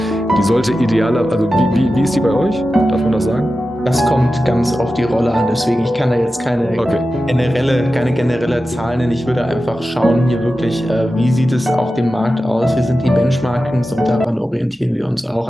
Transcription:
grand piano
Already playing: A1 E2 A3 E4 A4 C#6
0.11 E4
0.30 G#1 B5
0.51 G#2
0.71 E3
0.92 E4
1.12 B4
1.31 E4
1.51 F#1 A5
1.73 C#2
1.93 F#3
2.13 C#4
2.34 F#4
2.54 C#4
2.74 D2 F#5
2.96 D3
3.17 F#3
3.37 B3
3.58 F#4
3.79 B3
3.93 D#2
3.98 G#5
4.22 D#3
4.44 F#3
4.67 B3
4.89 F#4
5.13 B3
5.34 B4 A5
5.61 F#5
5.85 B4
6.10 F#4
6.36 B3
6.63 F#3
6.86 E2 E5
7.14 C#3
7.41 E3
7.67 C#4
7.93 A4
8.20 E4
8.46 E2
8.72 B2
8.98 E3
9.26 B3
9.52 G#4
9.80 E4
10.02 A1 C#5
10.59 E3
11.14 A3
11.66 A4 F#5
12.18 A3
12.62 E2 E5
13.04 F#1
13.08 D5
13.57 D3
13.98 A3 A4 F#5
14.20 E5

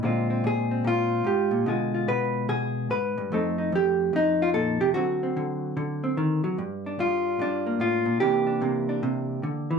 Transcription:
hollow-body jazz guitar
0.03 A#2 D3 G#3 C4 F4
0.30 C4
0.44 A#2 G#4
0.71 C4
0.84 A#2 F4
1.24 G#2 G4
1.51 A#2
1.66 B2 D3 G#3 F4 G#4
1.94 F4
2.08 B2 B4
2.49 B2 G#4
2.90 G#2 B4
3.18 G2
3.32 F2 A3 C4 D#4 A4
3.58 D#4
3.72 F2 G4
4.13 F2 D#4
4.42 F4
4.54 A#2 A4
4.80 C3 G4
4.94 D3 F#3 C4 F#4
5.23 C4
5.37 D3
5.77 D3
6.04 C4
6.17 D#3
6.44 F#3
6.58 G2
6.86 D4
6.99 G2 F4
7.39 G2 D4
7.66 A#3
7.80 A2 F4
8.06 A#2
8.20 C3 E3 A#3 D4 G4
8.47 D4
8.62 C3 A#3
8.89 D4
9.03 C3
9.43 D3
9.71 E3

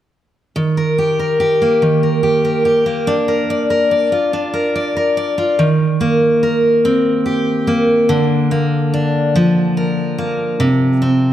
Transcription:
steel-string acoustic guitar
0.56 D#3
0.77 A#4
0.98 G4
1.19 A#4
1.40 G4
1.62 A#3
1.82 D#3
2.03 A#4
2.23 G4
2.45 A#4
2.65 G4
2.86 A#3
3.07 D4
3.28 A#4
3.50 D5
3.70 A#4
3.91 D5
4.12 F4
4.33 D4
4.54 A#4
4.76 D5
4.97 A#4
5.17 D5
5.38 F4
5.59 D#3
6.01 A#3
6.43 A#4
6.85 C4
7.26 G4
7.67 A#3
8.09 D3
8.51 A#3
8.94 D4
9.36 F3
9.77 A#4
10.18 A#3
10.60 C3
11.02 C4

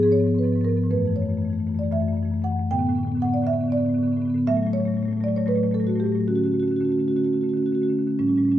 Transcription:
marimba
Already playing: G#2
0.02 G#2 F3 B3 G#4
0.10 F3 B3 C#5
0.15 G#2 F3
0.20 G#2 B3
0.27 F3 B3
0.34 G#2 F3 B3
0.39 B4
0.43 G#2 F3 B3
0.52 G#2 F3 B3
0.61 G#2 F3 B3 A#4
0.69 F3 B3
0.73 G#2 F3
0.77 B3
0.84 G#2 F3
0.90 F#2 E3 A3 B4
0.98 F#2 E3 A3
1.06 E3 A3
1.10 F#2 A3
1.16 F#2 E3 C#5
1.22 E3 A3
1.29 F#2 A3
1.34 E3 A3
1.39 F#2 E3
1.45 F#2 A3
1.50 E3 A3
1.59 F#2 E3 A3
1.67 F#2 E3 A3
1.75 E3 A3
1.79 F#2 D5
1.84 E3 A3
1.92 F#2 E3 A3 E5
2.00 F#2 E3 A3
2.08 E3 A3
2.13 F#2 E3
2.17 A3
2.23 F#2 E3 A3
2.31 F#2 E3 A3
2.39 F#2 E3 A3
2.44 E3 F#5
2.52 F#2
2.56 F#2 E3 A3
2.71 A2 D3 B3 G5
2.79 A2 D3 B3
2.87 A2 D3 B3
2.95 A2 D3 B3
3.03 D3 B3
3.08 A2
3.12 D3 B3
3.17 A2 B3
3.22 A2 D3 F#5
3.29 B3
3.33 A2 D3 D5
3.37 B3
3.42 A2 D3 B3
3.47 D3 E5
3.53 A2 B3
3.59 D3 B3
3.63 A2
3.68 D3 B3 D5
3.72 A2
3.77 A2 D3 B3
3.85 D3 B3
3.89 A2
3.94 A2 D3 B3
4.03 D3 B3
4.07 A2
4.11 D3 B3
4.17 A2 D3
4.22 A2 B3
4.28 D3 B3
4.35 A2 D3 B3
4.47 A2 F#3 A3 E5
4.55 A2 F#3 A3
4.63 F#3 A3
4.67 A2 F#3
4.73 A3 C#5
4.78 A2 F#3
4.85 A2 F#3 A3
4.94 A2 F#3 A3
5.03 F#3 A3
5.08 A2 A3
5.13 F#3
5.17 A2 F#3 A3
5.24 A2 D5
5.28 F#3 A3
5.36 A2 F#3 A3 C#5
5.46 A2 F#3 A3 B4
5.55 A2 F#3 A3
5.63 A2 F#3 A3
5.71 A2 F#3 A3 A4
5.80 F#3 A3
5.85 A2 F#3 F#4
5.90 A3
5.95 A2 F#3 A3
6.00 G4
6.04 A2 F#3 A3
6.12 A2 F#3 A3
6.20 F#3
6.27 D3 A3 C#4 F#4
6.35 D3 A3 C#4 F#4
6.43 D3 A3 C#4 F#4
6.52 D3 A3 C#4 F#4
6.60 D3 A3 C#4 F#4
6.68 A3 C#4 F#4
6.72 D3 C#4
6.76 F#4
6.81 D3 A3 C#4 F#4
6.89 D3 A3 C#4 F#4
6.96 D3 A3 C#4
7.00 C#4 F#4
7.08 D3 A3 F#4
7.12 D3 C#4
7.17 A3 C#4 F#4
7.24 D3 A3 C#4 F#4
7.33 D3 A3 C#4 F#4
7.41 D3 A3 C#4 F#4
7.49 C#4 F#4
7.53 D3 A3 F#4
7.58 C#4
7.62 D3 A3 C#4 F#4
7.72 D3 A3 C#4 F#4
7.80 D3 A3 C#4 F#4
7.88 D3 A3 C#4
7.95 D3 A3 C#4
8.02 C#4
8.07 D3 A3 C#4
8.19 A2 G3 C#4
8.27 A2 G3 C#4
8.36 A2 G3 C#4
8.44 G3 C#4
8.48 A2 G3 C#4

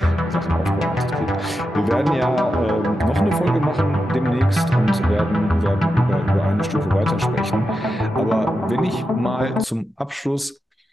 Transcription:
synth arpeggio sound
0.03 E2
0.18 E3
0.34 E3
0.50 E2
0.66 G2
0.81 E3
0.97 B2
1.12 D3
1.28 G2
1.44 G2
1.59 E3
1.75 D3
1.91 G2
2.06 E3
2.22 B2
2.38 G3
2.53 E2
2.69 E3
2.85 E3
3.00 E2
3.16 G2
3.31 E3
3.47 B2
3.63 D3
3.78 G2
3.94 G2
4.10 E3
4.25 D3
4.41 G2
4.56 E3
4.72 B2
4.88 G3
5.03 E2
5.19 E3
5.35 E3
5.50 E2
5.66 G2
5.81 E3
5.97 B2
6.12 D3
6.28 G2
6.44 G2
6.59 E3
6.75 D3
6.91 G2
7.06 E3
7.22 B2
7.37 G3
7.53 A2
7.69 A3
7.84 A3
8.00 A2
8.16 C3
8.31 A3
8.47 E3
8.63 G3
8.78 C3
8.94 C3
9.09 A3
9.25 G3
9.40 C3
9.56 A3

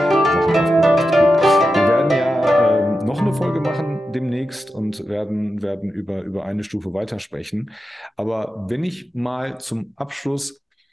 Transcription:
lute
Already playing: D3 G3 D4 F4
0.10 E4 G4
0.25 F4 A4
0.48 E3 G3
0.54 C4 E4
0.83 B3 D4
0.97 C4 E4
1.12 D4 F4
1.38 G2 F3 B3
1.43 D4 G4
1.60 C4 E4
1.74 D4 F4
2.10 C4 E4
2.43 G2 F3
2.47 B3 D4
3.18 C3
3.42 G3
3.65 C4

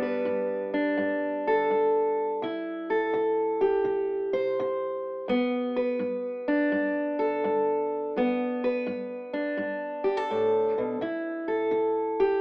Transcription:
steel-string acoustic guitar
Already playing: G2 G3 B3 D4
0.02 B4
0.25 G2
0.74 D4
0.98 G2
1.47 A4
1.70 G2
2.42 C3 E4
2.90 A4
3.14 C3
3.61 G4
3.84 C3
4.33 C5
4.60 C3
5.28 G2 B3
5.76 B4
5.99 G2
6.48 D4
6.72 G2
7.19 A4
7.44 G2
8.16 G2 B3
8.64 B4
8.87 G2
9.33 D4
9.57 G2
10.04 G4
10.17 A4
10.31 A2
10.78 B2
11.01 C3 E4
11.48 A4
11.71 C3
12.20 G4

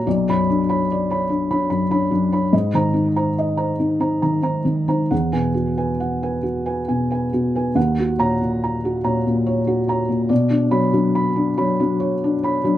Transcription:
felt piano
0.07 B1 D5
0.29 F#2 C#5 B5
0.50 D4
0.69 C#5 B5
0.92 D5
1.10 C#5 B5
1.29 D4
1.51 D4 C#5 B5
1.70 F#2 B5
1.91 D4 C#5 B5
2.10 F#2 D4
2.32 D4 C#5 B5
2.53 G#2 D#5
2.74 D#3 C5 A#5
2.94 D#4
3.16 C5 A#5
3.39 D#5
3.57 C5 A#5
3.80 D#4
4.00 D#4 C5 A#5
4.22 D#3 A#5
4.42 D#4 C5 A#5
4.65 D#3 D#4
4.88 D#4 C5 A#5
5.11 E2 F#5
5.32 B2 B4 G#5
5.54 F#4
5.77 B4 G#5
6.00 F#5
6.23 B4 G#5
6.43 F#4
6.66 B4 G#5
6.88 B2 G#5
7.11 B4 G#5
7.33 B2 F#4
7.55 B4 G#5
7.75 D#2 F#5
7.99 F#4
8.19 A#2 C#5 A#5
8.41 A#2
8.64 A#5
8.85 F#4
9.04 A#2 C#5 A#5
9.27 A#2
9.46 C#5
9.67 F#4
9.88 C#5 A#5
10.09 A#2
10.29 B2 D5
10.50 D4
10.71 F#3 C#5 B5
10.93 F#3 D4
11.15 B5
11.36 D4
11.57 F#3 C#5 B5
11.80 F#3 D4
12.00 C#5
12.24 D4
12.43 C#5 B5
12.64 F#3 D4

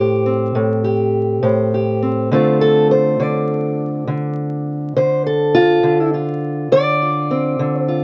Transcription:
steel-string acoustic guitar
Already playing: A2 C4 G4 C5
0.26 C4
0.55 A2
0.84 G4
1.43 A2 C5
1.74 G4
2.03 C4
2.31 D3 A3 C4 F4 C5
2.61 A4
2.91 C5
3.20 D3 D5
4.07 D3
4.96 D3 C5
5.26 A4
5.55 F4
5.83 D3
6.14 F4
6.72 D3 D5
7.02 F4
7.31 C4
7.59 D3
7.81 C5
7.88 F4

